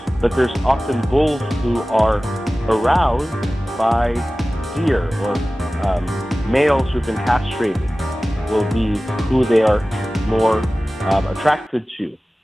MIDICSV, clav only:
0, 0, Header, 1, 2, 480
1, 0, Start_track
1, 0, Tempo, 480000
1, 75, Time_signature, 4, 2, 24, 8
1, 11667, End_track
2, 0, Start_track
2, 0, Title_t, "Clav"
2, 0, Program_c, 0, 7
2, 310, Note_on_c, 0, 55, 82
2, 312, Note_on_c, 0, 58, 73
2, 314, Note_on_c, 0, 61, 76
2, 316, Note_on_c, 0, 63, 74
2, 317, Note_on_c, 0, 67, 91
2, 650, Note_off_c, 0, 55, 0
2, 651, Note_off_c, 0, 58, 0
2, 652, Note_off_c, 0, 61, 0
2, 654, Note_off_c, 0, 63, 0
2, 654, Note_off_c, 0, 67, 0
2, 679, Note_on_c, 0, 56, 75
2, 681, Note_on_c, 0, 58, 71
2, 682, Note_on_c, 0, 60, 71
2, 685, Note_on_c, 0, 63, 73
2, 687, Note_on_c, 0, 67, 83
2, 1006, Note_off_c, 0, 56, 0
2, 1007, Note_off_c, 0, 58, 0
2, 1007, Note_off_c, 0, 60, 0
2, 1009, Note_off_c, 0, 63, 0
2, 1010, Note_off_c, 0, 67, 0
2, 1032, Note_on_c, 0, 56, 81
2, 1033, Note_on_c, 0, 58, 71
2, 1034, Note_on_c, 0, 60, 77
2, 1037, Note_on_c, 0, 63, 73
2, 1039, Note_on_c, 0, 67, 88
2, 1160, Note_off_c, 0, 56, 0
2, 1160, Note_off_c, 0, 58, 0
2, 1161, Note_off_c, 0, 60, 0
2, 1162, Note_off_c, 0, 63, 0
2, 1163, Note_off_c, 0, 67, 0
2, 1401, Note_on_c, 0, 56, 73
2, 1402, Note_on_c, 0, 58, 68
2, 1404, Note_on_c, 0, 60, 71
2, 1406, Note_on_c, 0, 63, 72
2, 1409, Note_on_c, 0, 67, 88
2, 1727, Note_off_c, 0, 56, 0
2, 1727, Note_off_c, 0, 58, 0
2, 1728, Note_off_c, 0, 60, 0
2, 1729, Note_off_c, 0, 63, 0
2, 1731, Note_off_c, 0, 67, 0
2, 1750, Note_on_c, 0, 56, 80
2, 1752, Note_on_c, 0, 58, 74
2, 1754, Note_on_c, 0, 60, 75
2, 1756, Note_on_c, 0, 63, 77
2, 1758, Note_on_c, 0, 67, 85
2, 1831, Note_off_c, 0, 56, 0
2, 1832, Note_off_c, 0, 58, 0
2, 1833, Note_off_c, 0, 60, 0
2, 1834, Note_off_c, 0, 63, 0
2, 1836, Note_off_c, 0, 67, 0
2, 2230, Note_on_c, 0, 55, 85
2, 2232, Note_on_c, 0, 58, 79
2, 2234, Note_on_c, 0, 62, 77
2, 2236, Note_on_c, 0, 65, 75
2, 2239, Note_on_c, 0, 67, 88
2, 2570, Note_off_c, 0, 55, 0
2, 2572, Note_off_c, 0, 58, 0
2, 2572, Note_off_c, 0, 62, 0
2, 2574, Note_off_c, 0, 65, 0
2, 2575, Note_off_c, 0, 67, 0
2, 2597, Note_on_c, 0, 55, 81
2, 2599, Note_on_c, 0, 58, 70
2, 2602, Note_on_c, 0, 62, 73
2, 2604, Note_on_c, 0, 65, 72
2, 2606, Note_on_c, 0, 67, 87
2, 2925, Note_off_c, 0, 55, 0
2, 2926, Note_off_c, 0, 58, 0
2, 2927, Note_off_c, 0, 62, 0
2, 2928, Note_off_c, 0, 65, 0
2, 2929, Note_off_c, 0, 67, 0
2, 2950, Note_on_c, 0, 55, 80
2, 2952, Note_on_c, 0, 58, 74
2, 2954, Note_on_c, 0, 62, 76
2, 2956, Note_on_c, 0, 65, 72
2, 2958, Note_on_c, 0, 67, 89
2, 3079, Note_off_c, 0, 55, 0
2, 3080, Note_off_c, 0, 58, 0
2, 3081, Note_off_c, 0, 62, 0
2, 3082, Note_off_c, 0, 65, 0
2, 3082, Note_off_c, 0, 67, 0
2, 3319, Note_on_c, 0, 55, 75
2, 3320, Note_on_c, 0, 58, 70
2, 3322, Note_on_c, 0, 62, 70
2, 3325, Note_on_c, 0, 65, 74
2, 3326, Note_on_c, 0, 67, 84
2, 3646, Note_off_c, 0, 55, 0
2, 3646, Note_off_c, 0, 58, 0
2, 3647, Note_off_c, 0, 62, 0
2, 3649, Note_off_c, 0, 65, 0
2, 3649, Note_off_c, 0, 67, 0
2, 3668, Note_on_c, 0, 55, 80
2, 3670, Note_on_c, 0, 58, 72
2, 3672, Note_on_c, 0, 61, 76
2, 3675, Note_on_c, 0, 63, 71
2, 3675, Note_on_c, 0, 67, 88
2, 3750, Note_off_c, 0, 55, 0
2, 3751, Note_off_c, 0, 58, 0
2, 3752, Note_off_c, 0, 61, 0
2, 3754, Note_off_c, 0, 63, 0
2, 3754, Note_off_c, 0, 67, 0
2, 4149, Note_on_c, 0, 55, 83
2, 4152, Note_on_c, 0, 58, 75
2, 4153, Note_on_c, 0, 61, 78
2, 4157, Note_on_c, 0, 63, 75
2, 4158, Note_on_c, 0, 67, 92
2, 4490, Note_off_c, 0, 55, 0
2, 4492, Note_off_c, 0, 58, 0
2, 4492, Note_off_c, 0, 61, 0
2, 4494, Note_off_c, 0, 63, 0
2, 4494, Note_off_c, 0, 67, 0
2, 4517, Note_on_c, 0, 56, 79
2, 4520, Note_on_c, 0, 58, 71
2, 4520, Note_on_c, 0, 60, 70
2, 4524, Note_on_c, 0, 63, 72
2, 4526, Note_on_c, 0, 67, 89
2, 4845, Note_off_c, 0, 56, 0
2, 4846, Note_off_c, 0, 58, 0
2, 4846, Note_off_c, 0, 60, 0
2, 4848, Note_off_c, 0, 63, 0
2, 4849, Note_off_c, 0, 67, 0
2, 4870, Note_on_c, 0, 56, 77
2, 4872, Note_on_c, 0, 58, 72
2, 4873, Note_on_c, 0, 60, 75
2, 4875, Note_on_c, 0, 63, 73
2, 4878, Note_on_c, 0, 67, 86
2, 4998, Note_off_c, 0, 56, 0
2, 5000, Note_off_c, 0, 58, 0
2, 5000, Note_off_c, 0, 60, 0
2, 5001, Note_off_c, 0, 63, 0
2, 5003, Note_off_c, 0, 67, 0
2, 5239, Note_on_c, 0, 56, 78
2, 5241, Note_on_c, 0, 58, 71
2, 5242, Note_on_c, 0, 60, 71
2, 5245, Note_on_c, 0, 63, 70
2, 5246, Note_on_c, 0, 67, 81
2, 5566, Note_off_c, 0, 56, 0
2, 5567, Note_off_c, 0, 58, 0
2, 5568, Note_off_c, 0, 60, 0
2, 5569, Note_off_c, 0, 63, 0
2, 5569, Note_off_c, 0, 67, 0
2, 5591, Note_on_c, 0, 56, 78
2, 5593, Note_on_c, 0, 58, 77
2, 5595, Note_on_c, 0, 60, 74
2, 5597, Note_on_c, 0, 63, 71
2, 5599, Note_on_c, 0, 67, 91
2, 5672, Note_off_c, 0, 56, 0
2, 5673, Note_off_c, 0, 58, 0
2, 5674, Note_off_c, 0, 60, 0
2, 5675, Note_off_c, 0, 63, 0
2, 5676, Note_off_c, 0, 67, 0
2, 6071, Note_on_c, 0, 55, 83
2, 6073, Note_on_c, 0, 58, 78
2, 6075, Note_on_c, 0, 62, 76
2, 6077, Note_on_c, 0, 65, 76
2, 6079, Note_on_c, 0, 67, 91
2, 6411, Note_off_c, 0, 55, 0
2, 6412, Note_off_c, 0, 58, 0
2, 6413, Note_off_c, 0, 62, 0
2, 6414, Note_off_c, 0, 65, 0
2, 6415, Note_off_c, 0, 67, 0
2, 6437, Note_on_c, 0, 55, 78
2, 6438, Note_on_c, 0, 58, 68
2, 6441, Note_on_c, 0, 62, 72
2, 6444, Note_on_c, 0, 65, 69
2, 6444, Note_on_c, 0, 67, 87
2, 6765, Note_off_c, 0, 55, 0
2, 6765, Note_off_c, 0, 58, 0
2, 6767, Note_off_c, 0, 62, 0
2, 6768, Note_off_c, 0, 65, 0
2, 6768, Note_off_c, 0, 67, 0
2, 6788, Note_on_c, 0, 55, 84
2, 6791, Note_on_c, 0, 58, 73
2, 6792, Note_on_c, 0, 62, 74
2, 6794, Note_on_c, 0, 65, 70
2, 6796, Note_on_c, 0, 67, 90
2, 6918, Note_off_c, 0, 55, 0
2, 6919, Note_off_c, 0, 58, 0
2, 6920, Note_off_c, 0, 62, 0
2, 6920, Note_off_c, 0, 65, 0
2, 6921, Note_off_c, 0, 67, 0
2, 7156, Note_on_c, 0, 55, 79
2, 7158, Note_on_c, 0, 58, 70
2, 7160, Note_on_c, 0, 62, 68
2, 7162, Note_on_c, 0, 65, 70
2, 7164, Note_on_c, 0, 67, 84
2, 7484, Note_off_c, 0, 55, 0
2, 7485, Note_off_c, 0, 58, 0
2, 7486, Note_off_c, 0, 62, 0
2, 7487, Note_off_c, 0, 65, 0
2, 7488, Note_off_c, 0, 67, 0
2, 7509, Note_on_c, 0, 55, 81
2, 7511, Note_on_c, 0, 58, 73
2, 7513, Note_on_c, 0, 61, 72
2, 7515, Note_on_c, 0, 63, 73
2, 7517, Note_on_c, 0, 67, 93
2, 7591, Note_off_c, 0, 55, 0
2, 7592, Note_off_c, 0, 58, 0
2, 7593, Note_off_c, 0, 61, 0
2, 7594, Note_off_c, 0, 63, 0
2, 7595, Note_off_c, 0, 67, 0
2, 7989, Note_on_c, 0, 55, 87
2, 7992, Note_on_c, 0, 58, 76
2, 7993, Note_on_c, 0, 61, 77
2, 7996, Note_on_c, 0, 63, 77
2, 7997, Note_on_c, 0, 67, 91
2, 8330, Note_off_c, 0, 55, 0
2, 8331, Note_off_c, 0, 58, 0
2, 8332, Note_off_c, 0, 61, 0
2, 8334, Note_off_c, 0, 63, 0
2, 8334, Note_off_c, 0, 67, 0
2, 8361, Note_on_c, 0, 56, 80
2, 8363, Note_on_c, 0, 58, 74
2, 8364, Note_on_c, 0, 60, 73
2, 8367, Note_on_c, 0, 63, 73
2, 8368, Note_on_c, 0, 67, 86
2, 8687, Note_off_c, 0, 56, 0
2, 8688, Note_off_c, 0, 58, 0
2, 8688, Note_off_c, 0, 60, 0
2, 8690, Note_off_c, 0, 63, 0
2, 8690, Note_off_c, 0, 67, 0
2, 8708, Note_on_c, 0, 56, 81
2, 8710, Note_on_c, 0, 58, 77
2, 8712, Note_on_c, 0, 60, 75
2, 8714, Note_on_c, 0, 63, 75
2, 8717, Note_on_c, 0, 67, 92
2, 8838, Note_off_c, 0, 56, 0
2, 8838, Note_off_c, 0, 58, 0
2, 8840, Note_off_c, 0, 60, 0
2, 8841, Note_off_c, 0, 63, 0
2, 8842, Note_off_c, 0, 67, 0
2, 9081, Note_on_c, 0, 56, 77
2, 9081, Note_on_c, 0, 58, 73
2, 9084, Note_on_c, 0, 60, 72
2, 9086, Note_on_c, 0, 63, 72
2, 9088, Note_on_c, 0, 67, 86
2, 9407, Note_off_c, 0, 56, 0
2, 9407, Note_off_c, 0, 58, 0
2, 9408, Note_off_c, 0, 60, 0
2, 9409, Note_off_c, 0, 63, 0
2, 9410, Note_off_c, 0, 67, 0
2, 9431, Note_on_c, 0, 56, 81
2, 9433, Note_on_c, 0, 58, 74
2, 9436, Note_on_c, 0, 60, 77
2, 9437, Note_on_c, 0, 63, 77
2, 9439, Note_on_c, 0, 67, 89
2, 9512, Note_off_c, 0, 56, 0
2, 9513, Note_off_c, 0, 58, 0
2, 9514, Note_off_c, 0, 60, 0
2, 9515, Note_off_c, 0, 63, 0
2, 9516, Note_off_c, 0, 67, 0
2, 9911, Note_on_c, 0, 55, 83
2, 9914, Note_on_c, 0, 58, 77
2, 9915, Note_on_c, 0, 62, 80
2, 9917, Note_on_c, 0, 65, 75
2, 9918, Note_on_c, 0, 67, 94
2, 10251, Note_off_c, 0, 55, 0
2, 10252, Note_off_c, 0, 58, 0
2, 10253, Note_off_c, 0, 62, 0
2, 10254, Note_off_c, 0, 65, 0
2, 10254, Note_off_c, 0, 67, 0
2, 10278, Note_on_c, 0, 55, 77
2, 10280, Note_on_c, 0, 58, 72
2, 10283, Note_on_c, 0, 62, 72
2, 10285, Note_on_c, 0, 65, 71
2, 10288, Note_on_c, 0, 67, 89
2, 10605, Note_off_c, 0, 55, 0
2, 10606, Note_off_c, 0, 58, 0
2, 10608, Note_off_c, 0, 62, 0
2, 10609, Note_off_c, 0, 65, 0
2, 10610, Note_off_c, 0, 67, 0
2, 10629, Note_on_c, 0, 55, 81
2, 10631, Note_on_c, 0, 58, 73
2, 10634, Note_on_c, 0, 62, 75
2, 10636, Note_on_c, 0, 65, 74
2, 10637, Note_on_c, 0, 67, 87
2, 10758, Note_off_c, 0, 55, 0
2, 10759, Note_off_c, 0, 58, 0
2, 10761, Note_off_c, 0, 62, 0
2, 10761, Note_off_c, 0, 65, 0
2, 10762, Note_off_c, 0, 67, 0
2, 10998, Note_on_c, 0, 55, 81
2, 11001, Note_on_c, 0, 58, 72
2, 11002, Note_on_c, 0, 62, 73
2, 11004, Note_on_c, 0, 65, 71
2, 11006, Note_on_c, 0, 67, 83
2, 11325, Note_off_c, 0, 55, 0
2, 11327, Note_off_c, 0, 58, 0
2, 11327, Note_off_c, 0, 62, 0
2, 11328, Note_off_c, 0, 65, 0
2, 11329, Note_off_c, 0, 67, 0
2, 11350, Note_on_c, 0, 55, 85
2, 11353, Note_on_c, 0, 58, 78
2, 11355, Note_on_c, 0, 61, 75
2, 11356, Note_on_c, 0, 63, 77
2, 11358, Note_on_c, 0, 67, 87
2, 11431, Note_off_c, 0, 55, 0
2, 11433, Note_off_c, 0, 58, 0
2, 11434, Note_off_c, 0, 61, 0
2, 11434, Note_off_c, 0, 63, 0
2, 11436, Note_off_c, 0, 67, 0
2, 11667, End_track
0, 0, End_of_file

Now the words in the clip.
But there's often bulls who are aroused by deer or um, males who've been castrated will be who they are more um, attracted to.